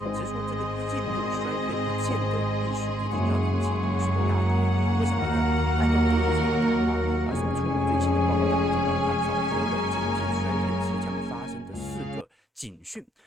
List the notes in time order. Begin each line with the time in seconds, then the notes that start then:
Already playing: G#1 G#2 G#3 C4 G#4 D#5 C6
0.05 G#3 D#4 C5
1.07 G#1 G#2
2.10 G#3 D#4 C5
3.12 F#1 F#2 A#3 C#5 F#5
4.16 G#3 F#4 A#4 A#5
5.19 D#2 D#3 F#3 F#4 A#4
6.26 A#3 F#4 A#4
7.31 F1 F2 G#3 C#4 G#4 C#5 G#5
8.39 G#3 G#4 C#5
9.50 F#1 F#2 A#3 A#4 A#5
10.62 A#3 G#4 C#5
11.73 C#2 C#3 C#4 G#4 F5